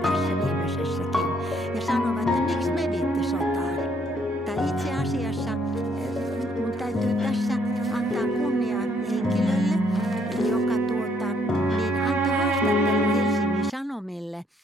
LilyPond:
<<
  \new Staff \with { instrumentName = "Felt piano" } { \time 6/8 \key fis \major \tempo 4. = 53 << { dis'''4. cis'''4 b''8 | ais''4. gis''4. | fis''2~ fis''8 r8 | r2. |
r2. | r2. | } \\ { <fis, ais'>8 cis8 ais'8 ais'8 cis''8 ais8 | eis,8 eis8 cis'8 gis'8 cis''8 gis'8 | fis,8 cis8 cis'8 ais'8 cis''8 ais'8 | gis,4. <b fis' gis'>4. |
gis,4. <b fis' gis'>4. | fis,4. <gis fis' gis'>4. | } >> }
  \new Staff \with { instrumentName = "Cello" } { \time 6/8 \key fis \major dis'8 cis'8 b8 ais4. | cis'8 dis'8 cis'8 eis'8 dis'8 cis'8 | ais4 gis8 ais4. | b2. |
fis4 ais8 b4. | cis'2. | }
>>